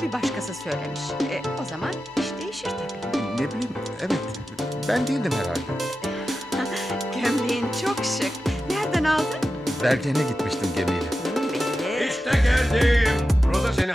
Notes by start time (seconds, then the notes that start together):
Already playing: A4 B5
0.12 closed hi-hat
0.23 A2 C4 G4 A4 C5, snare, closed hi-hat
0.47 closed hi-hat
0.61 closed hi-hat
0.72 D3 D4 F4 A4 C5, closed hi-hat
0.85 closed hi-hat
0.96 closed hi-hat
1.09 D3 D4 F4 A4 C5, closed hi-hat
1.20 snare, closed hi-hat
1.44 C3 D4 F4 A4 C5, closed hi-hat
1.57 closed hi-hat
1.68 closed hi-hat
1.82 C3 D4 E4 A4 C5
1.93 closed hi-hat
2.06 closed hi-hat
2.17 G3 D4 E4 A4 D5, snare, closed hi-hat
2.41 closed hi-hat
2.54 closed hi-hat
2.65 G3 F4 G4 A4 B4, closed hi-hat
2.78 B4, closed hi-hat
2.89 closed hi-hat
3.02 G3 F4 G4 A4 B4, closed hi-hat
3.14 D5, snare, closed hi-hat
3.38 A2 C4 G4 A4 B4, closed hi-hat
3.51 closed hi-hat
3.62 closed hi-hat
3.75 A2 C4 G4 A4 B4
3.86 closed hi-hat
3.99 closed hi-hat
4.10 A2 C4 G4 A4 C5, snare, closed hi-hat
4.23 closed hi-hat
4.34 closed hi-hat
4.48 closed hi-hat
4.59 D3 D4 F4 A4 C5 B5, snare, closed hi-hat
4.72 closed hi-hat
4.83 open hi-hat
4.96 D3 D4 F4 A4 C5, snare, closed hi-hat
5.07 closed hi-hat
5.31 C3 D4 F4 A4 C5, snare, open hi-hat
5.44 closed hi-hat
5.55 snare, closed hi-hat
5.69 C3 D4 E4 A4 C5
5.80 C5, open hi-hat
5.93 closed hi-hat
6.04 G3 D4 E4 A4 D5, closed hi-hat
6.28 snare, open hi-hat
6.41 closed hi-hat
6.52 G3 F4 G4 A4 B4, snare, closed hi-hat
6.65 open hi-hat
6.76 open hi-hat
6.90 G3 F4 G4 A4 B4, closed hi-hat
7.01 closed hi-hat
7.25 A2 C4 G4 A4 B4, snare, open hi-hat
7.38 A4, closed hi-hat
7.49 snare, closed hi-hat
7.62 A2 C4 G4 A4 B4
7.73 open hi-hat
7.86 snare, closed hi-hat
7.97 A2 C4 G4 A4 C5, closed hi-hat
8.22 snare, open hi-hat
8.35 closed hi-hat
8.46 D3 D4 F4 A4 C5, kick, snare, closed hi-hat
8.59 closed hi-hat
8.70 snare, open hi-hat
8.83 D3 D4 F4 A4 C5, closed hi-hat
8.94 kick, snare, closed hi-hat
9.18 C3 D4 F4 A4 C5, snare, open hi-hat
9.32 closed hi-hat
9.43 D3 D4 E4 A4 C5, kick, snare, closed hi-hat
9.67 snare, open hi-hat
9.80 D3 D4 E4 A4 C5, closed hi-hat
9.91 kick, snare, closed hi-hat
10.15 B2 D4 F4 A4 B4, snare, open hi-hat
10.28 closed hi-hat
10.39 D3 D4 F4 A4 B4, kick, snare, closed hi-hat
10.53 snare, open hi-hat
10.64 snare, open hi-hat
10.77 D3 D4 F4 A4 B4, snare, closed hi-hat
10.88 F4 A4, kick, snare, closed hi-hat
11.01 snare
11.12 snare, open hi-hat
11.25 D3 D4 E4 A4 C5, snare, closed hi-hat
11.36 D4 A4 C5, kick, snare, closed hi-hat
11.43 snare
11.49 snare
11.55 snare
11.60 D3 D4 E4 A4 C5, snare, open hi-hat
11.67 snare
11.73 snare, closed hi-hat
11.79 snare
11.85 D3 D4 E4 A4 C5
12.09 D3 D4 E4 A4 C5
12.33 D2 D3 D4 F4 A4 C5, kick, closed hi-hat, crash, shaker
12.46 closed hi-hat
12.57 open hi-hat, shaker
12.70 D2 D3 D4 F4 A4 C5, closed hi-hat
12.81 kick, snare, closed hi-hat, shaker
12.94 closed hi-hat
13.05 D2 C3 D4 F4 A4 C5, open hi-hat, shaker
13.19 closed hi-hat
13.30 kick, closed hi-hat, shaker
13.43 C2 C3 D4 E4 A4 C5, closed hi-hat
13.54 C5, open hi-hat, shaker
13.67 closed hi-hat
13.78 G3 D4 E4 A4 D5, kick, snare, closed hi-hat, shaker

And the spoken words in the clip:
bir başkası söylemiş. E, o zaman iş değişir tabii. Ne bileyim evet ben değildim herhalde. Gömleğin çok şık. Nereden aldın? Bergen'e gitmiştim gemiyle. Hmm, belli. İşte geldim. Roza seni